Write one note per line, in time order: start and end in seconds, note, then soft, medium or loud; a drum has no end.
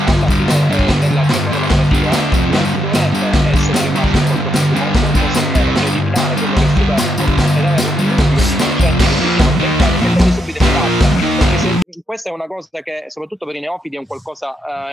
0.07 0.26 G2 medium
0.07 0.27 D3 medium
0.07 kick loud
0.07 snare loud
0.07 crash medium
0.21 tambourine soft
0.28 0.47 G2 medium
0.28 0.48 D3 medium
0.28 0.48 G3 medium
0.28 kick medium
0.28 tambourine medium
0.48 0.67 G2 medium
0.48 0.68 D3 medium
0.48 snare loud
0.48 tambourine loud
0.48 crash medium
0.69 0.88 G2 medium
0.69 0.89 D3 medium
0.69 0.89 G3 medium
0.69 tambourine medium
0.79 kick medium
0.88 1.08 G2 medium
0.88 kick medium
0.88 snare loud
0.88 crash medium
0.92 1.09 D3 medium
1.02 tambourine medium
1.11 1.28 G2 medium
1.11 1.29 D3 medium
1.11 tambourine soft
1.24 tambourine soft
1.29 1.49 G2 medium
1.29 1.49 D3 medium
1.29 snare loud
1.29 crash medium
1.33 tambourine medium
1.51 1.70 G2 medium
1.51 1.70 D3 loud
1.51 1.70 G3 loud
1.51 tambourine medium
1.63 tambourine soft
1.69 1.90 G2 medium
1.69 1.90 D3 medium
1.69 kick loud
1.69 snare loud
1.69 crash medium
1.84 tambourine soft
1.91 2.10 G2 medium
1.91 2.11 D3 medium
1.91 2.11 G3 medium
1.91 kick medium
1.91 tambourine medium
2.03 tambourine soft
2.12 2.31 D3 medium
2.12 2.31 A3 medium
2.12 2.32 D4 medium
2.12 snare loud
2.12 tambourine medium
2.12 crash medium
2.24 tambourine soft
2.32 2.51 F2 medium
2.32 2.52 C3 medium
2.32 2.52 F3 medium
2.32 kick loud
2.32 tambourine medium
2.53 2.71 G2 medium
2.53 2.72 D3 loud
2.53 2.72 G3 loud
2.53 snare loud
2.53 tambourine soft
2.53 crash medium
2.65 tambourine medium
2.74 2.91 G2 medium
2.74 2.91 D3 medium
2.93 3.11 G2 medium
2.93 3.12 D3 medium
2.93 snare loud
2.93 tambourine medium
2.93 crash medium
3.13 3.32 G2 medium
3.13 3.32 D3 medium
3.13 3.33 G3 medium
3.13 tambourine medium
3.33 3.52 G2 medium
3.33 3.52 D3 medium
3.33 kick loud
3.33 snare loud
3.33 crash medium
3.54 3.72 G2 medium
3.54 3.73 D3 medium
3.54 3.74 G3 medium
3.54 kick medium
3.54 tambourine medium
3.73 3.92 G2 medium
3.73 3.92 D3 medium
3.73 snare loud
3.73 tambourine loud
3.73 crash medium
3.94 4.13 G2 loud
3.94 4.13 D3 loud
3.94 4.14 G3 loud
3.94 tambourine medium
4.04 kick medium
4.14 4.32 G2 medium
4.14 4.33 D3 medium
4.14 kick loud
4.14 snare loud
4.14 tambourine soft
4.14 crash medium
4.27 tambourine medium
4.35 4.53 G2 medium
4.35 4.53 D3 medium
4.53 4.73 G2 medium
4.53 4.74 D3 medium
4.53 snare loud
4.53 tambourine medium
4.53 crash medium
4.74 4.94 G2 medium
4.74 4.94 D3 medium
4.74 4.95 G3 loud
4.74 tambourine medium
4.95 5.13 G2 medium
4.95 5.14 D3 medium
4.95 kick loud
4.95 snare loud
4.95 crash medium
5.06 tambourine soft
5.15 5.34 G2 medium
5.15 5.34 D3 medium
5.15 5.35 G3 medium
5.15 kick medium
5.15 tambourine medium
5.35 5.54 G2 medium
5.35 5.54 D3 medium
5.35 snare loud
5.35 tambourine loud
5.35 crash medium
5.55 5.75 C3 medium
5.55 5.75 G3 loud
5.55 5.76 C4 loud
5.55 kick loud
5.55 tambourine medium
5.75 5.95 G2 loud
5.75 5.95 D3 loud
5.75 5.96 G3 loud
5.75 snare loud
5.75 tambourine soft
5.75 crash medium
5.87 tambourine medium
5.96 6.14 G2 medium
5.96 6.15 D3 medium
6.16 6.35 G2 medium
6.16 6.35 D3 medium
6.16 snare loud
6.16 tambourine loud
6.16 crash medium
6.36 6.55 G2 medium
6.36 6.55 D3 medium
6.36 6.56 G3 loud
6.36 tambourine medium
6.56 6.75 G2 medium
6.56 6.75 D3 medium
6.56 kick loud
6.56 snare loud
6.56 crash medium
6.68 tambourine soft
6.77 6.96 G2 medium
6.77 6.96 D3 loud
6.77 6.97 G3 loud
6.77 kick medium
6.97 7.16 G2 medium
6.97 7.16 D3 medium
6.97 snare loud
6.97 tambourine loud
6.97 crash medium
7.17 7.37 G2 medium
7.17 7.37 D3 loud
7.17 7.38 G3 loud
7.17 tambourine medium
7.28 kick medium
7.38 7.56 G2 medium
7.38 7.57 D3 medium
7.38 kick medium
7.38 snare loud
7.38 tambourine soft
7.38 crash medium
7.48 tambourine medium
7.58 7.77 G2 medium
7.58 7.77 D3 medium
7.58 tambourine soft
7.67 tambourine soft
7.78 7.96 G2 medium
7.78 7.97 D3 medium
7.78 snare loud
7.78 tambourine loud
7.78 crash medium
7.89 tambourine soft
7.99 8.18 G2 medium
7.99 8.18 D3 medium
7.99 8.18 G3 loud
7.99 tambourine medium
8.10 tambourine soft
8.18 8.37 G2 medium
8.18 8.37 D3 medium
8.18 kick loud
8.18 snare loud
8.18 tambourine soft
8.18 crash medium
8.39 8.58 G2 medium
8.39 8.58 D3 medium
8.39 8.58 G3 medium
8.39 kick medium
8.39 tambourine medium
8.49 tambourine soft
8.59 8.78 D3 medium
8.59 8.78 A3 medium
8.59 8.79 D4 medium
8.59 snare loud
8.59 tambourine loud
8.59 crash medium
8.71 tambourine soft
8.79 8.98 F2 loud
8.79 8.98 C3 medium
8.79 8.99 F3 loud
8.79 kick loud
8.79 tambourine medium
8.90 tambourine soft
9.00 9.19 G2 loud
9.00 9.18 D3 loud
9.00 9.19 G3 loud
9.00 kick loud
9.00 snare loud
9.00 crash loud
9.19 9.39 A#2 medium
9.19 9.39 F3 loud
9.19 9.40 A#3 loud
9.39 9.49 G2 medium
9.39 9.51 D3 medium
9.39 kick loud
9.39 snare loud
9.39 open hi-hat medium
9.50 muted distorted electric guitar stroke medium
9.60 9.79 D#3 loud
9.60 9.79 A#3 medium
9.60 9.80 D#4 medium
9.80 9.99 G2 medium
9.80 10.00 D3 loud
9.80 10.00 G3 loud
9.80 kick loud
9.80 snare loud
9.80 open hi-hat medium
10.00 10.09 A#2 medium
10.00 10.10 F3 medium
10.19 kick loud
10.19 snare loud
10.19 open hi-hat medium
10.60 10.80 G2 medium
10.60 10.81 D3 loud
10.60 10.81 G3 loud
10.60 kick loud
10.60 snare loud
10.60 open hi-hat medium
10.81 11.00 A#2 medium
10.81 11.01 F3 loud
10.81 11.01 A#3 loud
11.00 11.11 G2 medium
11.00 11.11 D3 medium
11.00 kick loud
11.00 snare loud
11.00 open hi-hat medium
11.12 muted distorted electric guitar stroke medium
11.21 11.40 D#3 medium
11.21 11.41 A#3 loud
11.21 11.41 D#4 medium
11.40 11.61 G2 loud
11.40 11.61 D3 loud
11.40 11.62 G3 loud
11.40 kick loud
11.40 snare loud
11.40 open hi-hat medium
11.63 11.71 A#2 medium
11.63 11.72 F3 medium